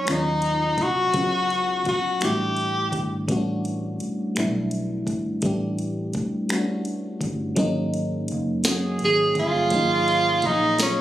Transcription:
Already playing: F#3 G#3 B3 C#4 D#4
0.05 D#2 F#3 G#3 B3 C#4, finger snap, closed hi-hat
0.09 D#4 F4
0.42 closed hi-hat
0.78 C2, kick, closed hi-hat
0.83 F#4
1.13 C#2 F#3 G#3 B3 C#4, kick, closed hi-hat
1.17 F4
1.23 F#4
1.50 closed hi-hat
1.85 F#4, muted fingered electric bass stroke, kick, closed hi-hat
2.20 A1 G3 A3 B3 D4 E4 G4, finger snap, closed hi-hat
2.57 closed hi-hat
2.92 G#1, kick, closed hi-hat
3.28 A1 G3 A3 B3 C#4, kick, closed hi-hat
3.32 F#4
3.37 D4
3.65 closed hi-hat
4.00 muted fingered electric bass stroke, closed hi-hat
4.35 B1 G3 A3 B3 D4, finger snap, closed hi-hat
4.39 E4
4.71 closed hi-hat
5.07 G#1, kick, closed hi-hat
5.42 A1 G3 A3 B3 D4, kick, closed hi-hat
5.46 G4
5.79 closed hi-hat
6.13 muted fingered electric bass stroke, kick, closed hi-hat
6.49 G3 A3 B3 C#4, finger snap, closed hi-hat
6.53 F#4
6.59 D4
6.85 closed hi-hat
7.21 G1, kick, closed hi-hat
7.55 G#1 F#3 G#3 A#3 C#4 D#4, kick, closed hi-hat
7.94 closed hi-hat
8.28 F#1, closed hi-hat
8.64 D#3 F#3 G#3 A#3 C#4 G#4, snare, closed hi-hat
8.68 F#4
8.99 G#1, closed hi-hat
9.05 G#4
9.35 G1, kick, closed hi-hat
9.39 F4
9.70 G#1 F#3 G#3 A#3 C#4, kick, closed hi-hat
9.75 D#4
10.08 closed hi-hat
10.42 A#1, kick, closed hi-hat
10.46 D#4
10.78 F#3 G#3 A#3 C#4, snare, closed hi-hat
10.82 C#4 F4

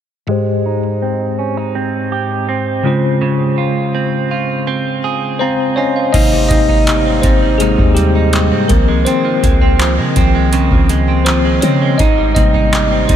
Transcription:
0.27 G#2 G#3 G4
0.31 C5
0.66 D#4
1.02 C4
1.39 C#4
1.57 D#4
1.75 C4
2.12 G4
2.49 C4
2.83 C#3 G#3 F4
2.87 C5
3.21 C#3
3.58 F4
3.95 C4
4.31 F4
4.67 C4
5.04 G#4
5.39 C4 C5 F5 A#5
5.76 C#4 F4 C#5 D#5 G#5
5.96 C5 F5
6.13 G#1 G#2 C3 D#3 A#3 D#4 D#5, kick, closed hi-hat, crash
6.32 G3
6.49 G#1 C4 D#4 D#5, kick, closed hi-hat
6.69 D#4, kick
6.87 G3, clap, closed hi-hat
7.05 C4
7.22 G#1 C4 D#4 C5, kick, closed hi-hat
7.42 C4
7.58 G#2 C3 G#3 A#3 D#4 G4 G#4, closed hi-hat
7.78 D#2 G3, kick
7.95 G3 C4 G4, closed hi-hat
8.15 D#4
8.33 G3, clap, closed hi-hat
8.52 G#2 C4
8.68 C2 D#3 F3 A#3 C4 A#4, kick, closed hi-hat
8.88 G#3
9.05 C4 C5, closed hi-hat
9.25 F3
9.43 C#2 G#3, kick, closed hi-hat
9.61 C4, kick
9.80 F3, clap, closed hi-hat
9.98 C#3 G#3
10.16 C2 D#3 F3 C4, kick, closed hi-hat
10.35 G#3
10.53 C#3 C4, closed hi-hat
10.71 C#2 F3, kick
10.89 G#3, closed hi-hat
11.08 C4
11.25 F3 C4 C5, clap, closed hi-hat
11.45 G#3
11.61 C#3 C4 C#4 C#5, closed hi-hat
11.81 G#3
11.98 G#1 G#2 D#4 D#5, kick, closed hi-hat
12.18 G3
12.35 G#1 C3 G3 A#3 C4 D#4 D#5, kick, closed hi-hat
12.54 D#4, kick
12.73 G3, clap, closed hi-hat
12.91 C4
13.08 G#1 C4 D#4 C5, kick, closed hi-hat

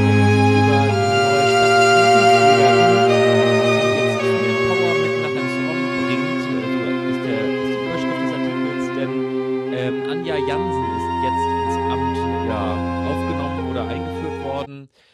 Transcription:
Already playing: G#2 C4 G#4 G#5
0.31 C4
0.90 A#2 G4 F5 F6
3.09 D#5 D#6
4.19 G4 C#5 C#6
5.37 C3 F4 C#5 C#6
6.60 F4 C5 C6
7.24 G#4
7.86 C3 E4
8.47 F4
9.07 G4
9.67 G#4
10.25 F2 G4 G#4 A#5
10.53 F4
10.81 F4 G#4
11.09 F4
11.38 G#4
11.66 F4
11.94 G#4
12.22 F4
12.49 G#4 C5 G#5
12.76 F4
13.04 G#4
13.32 F4
13.58 G#4 A#4 G5
13.86 F4
14.14 G#4 G#5
14.40 F4 G5

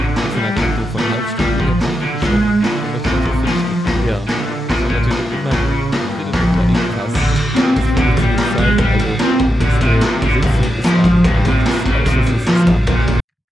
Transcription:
Already playing: D3
0.16 snare, open hi-hat
0.34 G3
0.56 D3, kick, snare, open hi-hat
0.78 D3
0.98 A3, snare, open hi-hat
1.38 G3, kick, snare, open hi-hat
1.60 F3, kick
1.80 D3, snare, open hi-hat
2.02 D3
2.21 G#3, kick, snare, open hi-hat
2.62 D3, snare, open hi-hat
3.05 C3, kick, snare, open hi-hat
3.26 kick
3.45 F3, snare, open hi-hat
3.85 G2, kick, snare, open hi-hat
4.09 G2
4.28 D3, snare, open hi-hat
4.69 C3, kick, snare, open hi-hat
4.90 A#2, kick
5.10 G2, snare, open hi-hat
5.31 G2
5.50 C#3, kick, snare, open hi-hat
5.92 G2, snare, open hi-hat
6.33 F2, kick, snare, open hi-hat
6.54 kick
6.73 A#2, snare, open hi-hat
7.14 D3, kick, crash
7.34 D3, ride
7.55 C4, snare, ride
7.76 kick, ride
7.96 D3, kick, ride
8.17 G3, kick, ride
8.38 snare, ride
8.58 G#3, kick, ride
8.78 G3, kick, ride
8.99 D3, ride
9.19 C4, snare, ride
9.39 muted overdriven electric guitar stroke, kick, ride
9.60 D3, kick, ride
9.81 C3, kick, ride
10.01 snare, ride
10.22 D3, kick, ride
10.42 G2, kick, ride
10.63 G2, ride
10.84 F3, snare, ride
11.04 kick, ride
11.24 G2, kick, ride
11.45 C3, kick, ride
11.65 snare, ride
11.86 C#3, kick, ride
12.06 C3, kick, ride
12.26 G2, ride
12.46 F3, snare, ride
12.67 muted overdriven electric guitar stroke, kick, ride
12.87 A#2, kick, ride
13.07 kick, ride

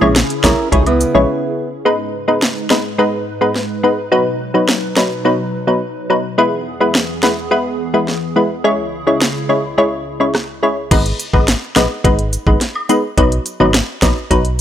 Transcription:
Already playing: C#3 C#4 E4 G#4
0.01 A#1 G#3 C#4 E4 C#5, high woodblock
0.16 snare, closed hi-hat
0.30 closed hi-hat
0.44 B1 G#3 C#4 E4 A#4 C#5, kick, snare, closed hi-hat, cabasa, high woodblock
0.72 C#2 G#3 C#4 D#4 E4 G#4 C#5, kick, closed hi-hat
0.86 B3 E4, closed hi-hat, high woodblock
1.01 closed hi-hat, cabasa
1.14 A#1 G#3 C#4 E4 C#5
1.85 G#2 G#3 B3 D#4 B4
2.28 G#3 B3 D#4 B4
2.42 snare
2.70 G#3 B3 D#4 B4, snare
2.98 G#3 B3 D#4 B4
3.41 G#3 B3 D#4 B4
3.56 snare
3.83 G#3 B3 D#4 B4
4.12 B2 F#3 B3 D#4 B4
4.54 F#3 B3 D#4 B4
4.69 snare
4.97 F#3 B3 D#4 B4, snare
5.25 F#3 B3 D#4 B4
5.67 F#3 B3 D#4 B4
6.10 F#3 B3 D#4 B4
6.38 E2 E3 G#3 B3 E4 G#4 B4
6.80 G#3 B3 E4 B4
6.95 snare
7.23 G#3 B3 E4 B4, snare
7.51 G#3 B3 E4 B4
7.94 G#3 B3 E4 B4
8.08 snare
8.36 G#3 B3 E4 B4
8.64 C#2 C#3 G#3 C#4 E4 G#4 C#5
9.07 G#3 C#4 E4 C#5
9.22 snare
9.49 G#3 C#4 E4 C#5
9.78 G#3 C#4 E4 C#5
10.20 G#3 C#4 E4 C#5
10.35 cross-stick, snare
10.63 G#3 C#4 E4 C#5
10.91 G#1 G#3 B3 D#4 B4, kick, closed hi-hat, crash, high woodblock
11.06 closed hi-hat
11.20 closed hi-hat, cabasa
11.33 G#1 G#3 B3 D#4 B4, kick, high woodblock
11.48 snare, closed hi-hat
11.76 A#1 G#3 B3 D#4 B4, snare, closed hi-hat, cabasa, high woodblock
12.04 G#1 G#3 B3 D#4 B4, kick, closed hi-hat
12.19 closed hi-hat
12.33 closed hi-hat, cabasa
12.47 G#1 G#3 B3 D#4 B4, kick
12.61 snare, closed hi-hat
12.75 high woodblock
12.89 G#3 B3 D#4 B4, closed hi-hat, cabasa
13.17 B1 F#3 B3 D#4 B4, kick, closed hi-hat, high woodblock
13.32 closed hi-hat
13.46 closed hi-hat, cabasa
13.60 G#1 F#3 B3 D#4 B4, high woodblock
13.74 snare, closed hi-hat
14.02 A#1 F#3 B3 D#4 B4, kick, snare, closed hi-hat, cabasa, high woodblock
14.31 B1 F#3 B3 D#4 B4, kick, closed hi-hat
14.45 closed hi-hat

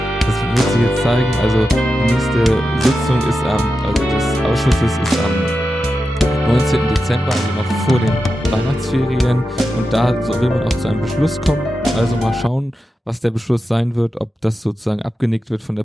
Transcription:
Already playing: G1 G2 G3 A#3 D4 F4 G4 A#4 F5 D6
0.21 A1, kick, closed hi-hat
0.58 G1 G2 G3 D4 F4 A#4 B4, snare, clap, closed hi-hat
0.62 B4
0.67 B4
0.96 D4 F4 B4, closed hi-hat
1.33 B1, closed hi-hat
1.70 C2 C3 A#3 D#4 G4 C5 D#5 C6, kick, closed hi-hat
1.75 D#4 G4 C5
2.08 A#4, closed hi-hat
2.46 D2 G4, kick, closed hi-hat
2.82 snare, clap, closed hi-hat
2.87 D#4 A4
3.21 closed hi-hat
3.58 C2, closed hi-hat
3.94 C#2 C#3 G3 A3 E4 A4 C#5 E5 C#6, kick, closed hi-hat
4.00 A3 F#4
4.35 E4 G4, closed hi-hat
4.71 E2, kick, closed hi-hat
5.07 clap
5.11 E4 G4 B4, snare, closed hi-hat
5.48 closed hi-hat
5.83 C#2, closed hi-hat
6.20 D2 D3 A3 C4 D4 F#4 C5 D5 F#5 C6, kick, closed hi-hat
6.24 F#4 A4
6.59 closed hi-hat
6.96 F#2, kick, closed hi-hat
7.32 snare, clap
7.69 A5, high tom
7.90 mid tom
8.07 F#1 D5, mid tom
8.25 floor tom
8.44 G1 F3 G3 A#3 D4 F4 G4 A4 A#4, kick, crash
8.81 A4, closed hi-hat
9.01 G4
9.20 A#4, kick, closed hi-hat
9.58 A1 C5, snare, closed hi-hat
9.95 F3 A3 A#3 D5, closed hi-hat
10.32 F#1 A#4, closed hi-hat
10.51 C5
10.71 G1 F3 G3 C4 D#4 C5, kick, closed hi-hat
11.10 D5, closed hi-hat
11.46 D5, kick, closed hi-hat
11.65 D#5
11.83 G1 F3 G3 A3 B3 F4 B4 F5, snare, closed hi-hat
12.21 G5, closed hi-hat
12.40 G5

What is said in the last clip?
Das wird sich jetzt zeigen. Also die nächste Sitzung ist am, also des Ausschusses ist am 19. Dezember, also noch vor den Weihnachtsferien und da so will man auch zu einem Beschluss kommen. Also mal schauen, was der Beschluss sein wird, ob das sozusagen abgenickt wird von der